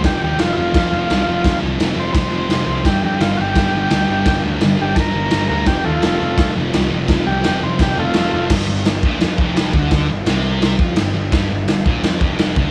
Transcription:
<<
  \new Staff \with { instrumentName = "Transistor combo organ" } { \time 4/4 \key g \minor \tempo 4 = 170 g'8 g'8 f'8 <e' f'>2~ <e' f'>8~ | <e' f'>8 r4 c''8 <b' c''>2 | g'8 g'8 f'8 <fis' g'>2~ <fis' g'>8~ | <fis' g'>8 r4 g'8 <a' bes'>4. bes'8 |
g'8 <a f'>2 r4. | r8 g'4 c''8 g'8 <a f'>4. | r1 | r1 |
r1 | }
  \new Staff \with { instrumentName = "Distorted electric guitar" } { \clef bass \time 4/4 \key g \minor <f, c f>8 <c f>8 <f, c f>8 <f, c f>8 <f, c f>8 <f, c f>8 <f, c f>8 <c f>8 | <f, c f>8 <c f>8 <f, c f>8 <f, c f>8 <f, c f>8 <f, c f>8 <f, c f>8 <c f>8 | <g, d g>8 <d g>8 <g, d g>8 <g, d g>8 <g, d g>8 <g, d g>8 <g, d g>8 <d g>8 | <g, d g>8 <d g>8 <g, d g>8 <g, d g>8 <g, d g>8 <g, d g>8 <g, d g>8 <d g>8 |
<f, c f>8 <c f>8 <f, c f>8 <f, c f>8 <f, c f>8 <f, c f>8 <f, c f>8 <c f>8 | <f, c f>8 <c f>8 <f, c f>8 <f, c f>8 <f, c f>8 <f, c f>8 <f, c f>8 <c f>8 | g,8 g,8 g,8 bes,8 f8 f,4 d8~ | d8 g,8 c4. f8 g,8 g,8 |
g,8 g,8 g,8 bes,8 f8 f,4 d8 | }
  \new Staff \with { instrumentName = "Picked electric bass" } { \clef bass \time 4/4 \key g \minor f,,8 ees,8 f,,8 f,,8 f,,8 f,,8 c,8 f,,8 | f,,8 c,8 f,,8 f,,8 f,,8 f,,8 f,,8 c,8 | g,,8 f,8 g,,8 g,,8 g,,8 g,,8 d,8 g,,8 | g,,8 d,8 g,,8 g,,8 g,,8 g,,8 g,,8 d,8 |
f,,8 ees,8 f,,8 f,,8 f,,8 f,,8 c,8 f,,8 | f,,8 c,8 f,,8 f,,8 f,,8 f,,8 f,,8 f,,8 | g,,8 g,,8 g,,8 bes,,8 f,8 f,,4 d,8~ | d,8 g,,8 c,4. f,8 g,,8 g,,8 |
g,,8 g,,8 g,,8 bes,,8 f,8 f,,4 d,8 | }
  \new DrumStaff \with { instrumentName = "Drums" } \drummode { \time 4/4 <cymc bd sn>4 <cymc sn>4 <cymc bd sn>4 <cymc sn>4 | <cymc bd sn>4 <cymc sn>4 <cymc bd sn>4 <cymc sn>4 | <cymc bd sn>4 <cymc sn>4 <cymc bd sn>4 <cymc sn>4 | <cymc bd sn>4 <cymc sn>4 <cymc bd sn>4 <cymc sn>4 |
<cymc bd sn>4 <cymc sn>4 <cymc bd sn>4 <cymc sn>4 | <cymc bd sn>4 <cymc sn>4 <cymc bd sn>4 <cymc sn>4 | <cymc bd sn>4 <cymc sn>8 bd8 <cymc sn>8 bd8 <cymc sn>8 bd8 | <cymc bd sn>4 <cymc sn>4 <cymc sn>8 bd8 <cymc sn>4 |
<cymc bd sn>4 <cymc sn>8 bd8 <cymc sn>8 bd8 <cymc sn>8 bd8 | }
>>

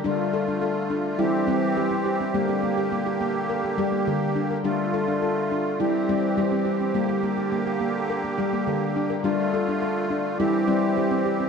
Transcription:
<<
  \new Staff \with { instrumentName = "Handpan" } { \time 4/4 \key g \dorian \tempo 4 = 104 d'8 a'16 d'16 a'8 d'8 e'8 c'8 g'16 c'16 g'16 c'16 | bes16 g'16 bes16 g'16 bes16 g'16 bes8 bes'16 bes16 g'16 bes16 g'8 d'16 bes'16 | d'8 a'16 d'16 a'8 d'8 e'8 c'8 g'16 c'16 g'16 c'16 | bes16 g'16 bes16 g'16 bes16 g'16 bes8 bes'16 bes16 g'16 bes16 g'8 d'16 bes'16 |
d'8 a'16 d'16 a'8 d'8 e'8 c'8 g'16 c'16 g'16 c'16 | }
  \new Staff \with { instrumentName = "Handpan" } { \clef bass \time 4/4 \key g \dorian g2 g8 g8 g4 | g2 r8 g8 d4 | g2 g8 g8 g4 | g2 r8 g8 d4 |
g2 g8 g8 g4 | }
  \new Staff \with { instrumentName = "Accordion" } { \time 4/4 \key g \dorian f'2 g'2~ | g'1 | f'2 g'2~ | g'1 |
f'2 g'2 | }
  \new Staff \with { instrumentName = "Accordion" } { \time 4/4 \key g \dorian << { a2 c'2 | bes1 | a2 c'2 | bes1 |
a2 c'2 | } \\ { d2 e2 | d1~ | d2 e2 | d1~ |
d2 e2 | } >> }
>>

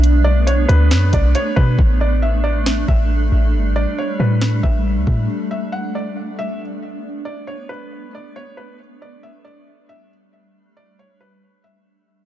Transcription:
<<
  \new Staff \with { instrumentName = "Felt piano" } { \time 4/4 \key a \mixolydian \tempo 4 = 137 r8 d''8 cis''8 b'4 d''8 cis''8 b'8 | r8 d''8 e''8 d''4 e''8 r4 | r8 d''8 cis''8 b'4 e''4. | r8 e''8 fis''8 d''4 e''8 r4 |
r8 d''8 cis''8 b'4 d''8 cis''8 b'8 | r8 d''8 e''8 d''4 e''8 r4 | r8 d''8 cis''8 b'4 e''4. | }
  \new Staff \with { instrumentName = "Ambient pad" } { \time 4/4 \key a \mixolydian << { d'1~ | d'1~ | d'1~ | d'1~ |
d'1 | d'1~ | d'1 | } \\ { <a b>1 | g1~ | g1 | b1~ |
b1 | <g a>1~ | <g a>1 | } >> }
  \new Staff \with { instrumentName = "808-style bass" } { \clef bass \time 4/4 \key a \mixolydian b,,4. d,8 fis,8 b,,8 r8 b,8 | a,,2~ a,,8 a,,4 a,,8 | g,,16. a,,16. r8. a,4 a,,8. cis,16 a,8 | r1 |
r1 | r1 | r1 | }
  \new DrumStaff \with { instrumentName = "Drums" } \drummode { \time 4/4 hh4 hh8 hh8 <hh sn>8 <hh bd>8 hh8 bd8 | bd4 r4 sn8 bd8 r4 | r4 r4 sn8 bd8 r8 bd8 | r4 r4 r4 r4 |
r4 r4 r4 r4 | r4 r4 r4 r4 | r4 r4 r4 r4 | }
>>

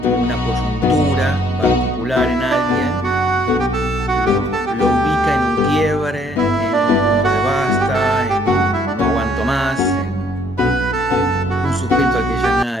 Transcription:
<<
  \new Staff \with { instrumentName = "Bandoneon" } { \time 4/4 \key b \major \tempo 4 = 114 r1 | \key b \minor \tuplet 3/2 { e'4 d'8~ d'4 fis'8~ } fis'8. g'16 \tuplet 3/2 { a'4 fis'8 } | g'8 a'16 g'16 g'2 r4 | \tuplet 3/2 { e'4 d'8~ d'4 fis'8~ } fis'8. g'16 \tuplet 3/2 { a'4 g'8 } |
fis'8 e'16 d'16 cis'2 r4 | \tuplet 3/2 { b'4 a'8~ } a'8. fis'16 e'8 fis'4 g'8 | }
  \new Staff \with { instrumentName = "String section" } { \time 4/4 \key b \major <b dis' fis'>4. <b dis' fis'>4. <b dis' fis'>8 r8 | \key b \minor r1 | r1 | r1 |
r1 | r1 | }
  \new Staff \with { instrumentName = "Nylon-string guitar" } { \time 4/4 \key b \major <b, fis b dis' fis'>8 r4 <b, fis b dis' fis'>8 r4 <b, fis b dis' fis'>8 r8 | \key b \minor <b, d a b fis'>8 r8 <b, d a b fis'>8 r4 <b, d a b fis'>8 r4 | <b, d g b g'>8 r8 <b, d g b g'>8 r4 <b, d g b g'>8 r4 | <g b e'>8 r8 <g b e'>8 r4 <g b e'>8 r4 |
<cis fis ais cis' fis'>8 r8 <cis fis ais cis' fis'>8 r4 <cis fis ais cis' fis'>8 r4 | <b, d b cis' fis'>8 r8 <b, d b cis' fis'>8 r4 <b, d b cis' fis'>8 r4 | }
  \new Staff \with { instrumentName = "Double bass" } { \clef bass \time 4/4 \key b \major b,,4. fis,,4. b,,8 r8 | \key b \minor b,,8 r8 fis,,4. b,,4. | g,,8 r8 d,4. g,,4 eis,,8 | g,,8 r8 g,,4. g,,4. |
fis,,8 r8 cis,4. fis,,4. | b,,8 r8 fis,,4. b,,4. | }
>>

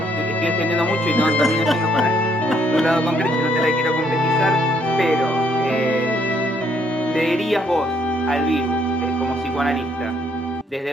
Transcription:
<<
  \new Staff \with { instrumentName = "Violin" } { \time 3/4 \key e \minor \tempo 4 = 70 e''4 c'''4 a''4 | dis''4 b''4 a''4 | g''4 e''4 dis''4 | g''2. | }
  \new Staff \with { instrumentName = "Violin" } { \time 3/4 \key e \minor e'4 c''4 a'4 | dis'4 b'4 a'4 | g'4 e'4 dis'4 | g'2. | }
  \new Staff \with { instrumentName = "Viola" } { \clef bass \time 3/4 \key e \minor fis8 fis8 e8 d8 e8 fis8 | fis8 e8 dis8 dis8 e4 | e4 a8 g8 fis8. r16 | b2. | }
  \new Staff \with { instrumentName = "Cello" } { \clef bass \time 3/4 \key e \minor a,2. | b,2 c4 | b,2 b,8. r16 | e,2. | }
>>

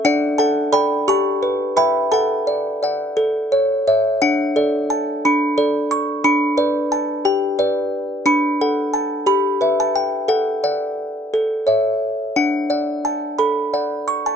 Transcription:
\new Staff \with { instrumentName = "Music box" } { \time 6/8 \key d \major \tempo 4. = 59 << { <d'' fis''>8 <fis'' a''>8 <g'' b''>8 <a'' cis'''>4 <g'' b''>8 | <fis'' a''>2~ <fis'' a''>8 r8 | fis''4 a''8 b''4 cis'''8 | b''4 a''8 g''4. |
b''4 a''8 b''8. a''16 g''8 | fis''4. r4. | fis''4 a''8 b''4 cis'''16 a''16 | } \\ { d'8 a'8 <a' d''>8 g'8 b'8 <b' e''>8 | a'8 d''8 <d'' fis''>8 a'8 cis''8 <cis'' e''>8 | d'8 <a' d''>4 d'8 <a' d''>4 | d'8 <b' d''>4 g'8 <b' d''>4 |
d'8 <a' fis''>4 g'8 <b' e''>4 | a'8 <d'' fis''>4 a'8 <cis'' e''>4 | d'8 <d'' fis''>4 a'8 <d'' fis''>4 | } >> }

